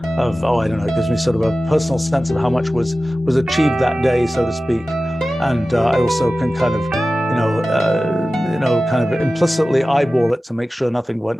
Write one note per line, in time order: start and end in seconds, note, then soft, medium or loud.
0.00 3.48 E2 medium
0.00 1.43 E3 soft
0.00 2.29 E4 soft
0.00 0.87 E5 medium
0.88 1.42 E5 medium
1.43 3.44 E3 soft
1.43 3.11 E5 medium
2.29 3.44 G4 soft
3.48 6.93 E2 medium
3.48 7.03 G4 medium
3.48 4.33 E5 medium
4.34 4.86 E5 medium
4.88 6.94 E3 medium
4.88 5.20 E5 medium
5.21 5.75 D5 medium
5.75 6.89 G4 medium
5.75 5.92 C5 medium
5.93 6.07 C5 medium
6.07 6.59 B4 medium
6.60 6.93 C5 medium
6.92 10.30 A2 medium
6.92 8.33 E3 soft
6.92 10.30 A3 medium
6.92 10.30 C4 soft
6.92 9.20 E4 medium
6.92 9.16 A4 medium
6.92 7.63 D5 medium
7.64 7.78 E5 medium
7.80 8.33 E5 medium
8.33 10.30 E3 medium
8.33 8.66 F#5 medium
8.66 10.01 E5 medium
9.16 10.30 E4 medium
9.16 10.30 G4 medium